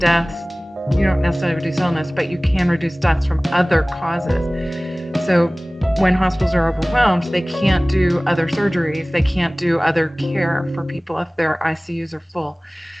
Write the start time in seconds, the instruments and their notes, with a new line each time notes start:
Already playing: sub bass D#1, tine electric piano G#3 D#4 F#4 A#4
0.06 tine electric piano F5 G#5, snare, closed hi-hat
0.33 tine electric piano F5
0.50 closed hi-hat
0.76 tine electric piano C5 D#5
0.87 tine electric piano C#3 C#4
0.91 sub bass C#2, tine electric piano F4 A#4, kick, closed hi-hat
0.97 tine electric piano D#5
1.35 closed hi-hat
1.60 closed hi-hat
1.77 snare, closed hi-hat
2.20 closed hi-hat
2.44 sub bass C2, kick
2.59 closed hi-hat
3.02 sub bass C#2, kick, closed hi-hat
3.44 tine electric piano C#5 F5, snare, closed hi-hat
3.74 kick
3.87 tine electric piano F5 G#5, closed hi-hat
4.16 tine electric piano C5 D#5
4.24 tine electric piano E3 B3
4.29 sub bass E1, tine electric piano F#4 G#4, felt piano B4, kick, closed hi-hat
4.35 tine electric piano C#5
4.72 closed hi-hat
4.97 closed hi-hat
5.14 felt piano D#5, snare, closed hi-hat
5.57 closed hi-hat
5.81 sub bass G#1, felt piano E5, kick
5.96 felt piano F#5, closed hi-hat
6.40 felt piano E5, kick, closed hi-hat
6.82 felt piano D#5, snare, closed hi-hat
7.22 tine electric piano E3 B3 F#4, closed hi-hat
7.26 tine electric piano G#4 B4
7.54 felt piano C#5
7.62 tine electric piano C#3 C#4
7.67 sub bass C#2, tine electric piano D#4 F4, kick, closed hi-hat
7.73 tine electric piano C#5
8.10 closed hi-hat
8.35 closed hi-hat
8.53 snare, closed hi-hat
8.95 closed hi-hat
9.19 sub bass C2, kick, closed hi-hat
10.18 tine electric piano C#3 C#4 D#4
10.22 tine electric piano F4 C5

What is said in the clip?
deaths. You don't necessarily reduce illness, but you can reduce deaths from other causes. So when hospitals are overwhelmed, they can't do other surgeries, they can't do other care for people if their ICUs are full.